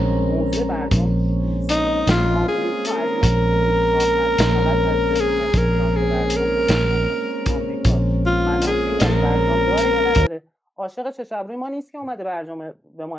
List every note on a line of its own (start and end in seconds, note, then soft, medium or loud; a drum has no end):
0.00 0.88 A#1 medium
0.00 0.88 G#3 medium
0.00 0.88 C4 medium
0.00 0.89 C#4 medium
0.00 0.88 A#4 medium
0.53 closed hi-hat medium
0.91 2.03 A#1 loud
0.91 5.50 G#3 medium
0.91 5.50 A#3 medium
0.91 5.50 C4 medium
0.91 5.50 C#4 medium
0.91 kick medium
0.91 closed hi-hat medium
1.69 2.07 D#4 medium
1.69 closed hi-hat medium
2.07 2.43 A#1 medium
2.07 2.46 F4 medium
2.07 snare medium
2.07 closed hi-hat medium
2.48 2.84 G#4 medium
2.85 5.22 A#4 medium
2.85 closed hi-hat medium
3.23 4.34 A#1 loud
3.23 kick medium
3.23 closed hi-hat medium
4.00 closed hi-hat medium
4.38 5.50 A#1 medium
4.38 snare loud
4.38 closed hi-hat medium
5.15 closed hi-hat medium
5.20 5.59 G#4 medium
5.54 6.65 A#1 medium
5.54 10.13 G#3 medium
5.54 10.13 A#3 medium
5.54 10.13 C4 medium
5.54 10.13 C#4 medium
5.54 kick medium
5.54 closed hi-hat medium
5.58 5.98 A#4 medium
5.96 6.38 G#4 medium
6.30 closed hi-hat medium
6.36 7.83 A#4 medium
6.68 7.05 A#1 medium
6.68 snare medium
6.68 closed hi-hat medium
7.46 kick medium
7.46 closed hi-hat medium
7.85 8.96 A#1 medium
7.85 kick medium
7.85 closed hi-hat medium
8.26 8.62 F4 medium
8.62 closed hi-hat medium
8.67 9.02 G#4 medium
9.00 10.12 A#1 medium
9.00 snare medium
9.00 closed hi-hat medium
9.04 10.27 A#4 medium
9.77 closed hi-hat medium
10.15 10.27 D#2 medium
10.15 10.27 F#3 medium
10.15 10.27 D#4 medium
10.15 10.27 C#5 medium
10.15 10.27 F5 medium
10.15 kick medium
10.15 closed hi-hat medium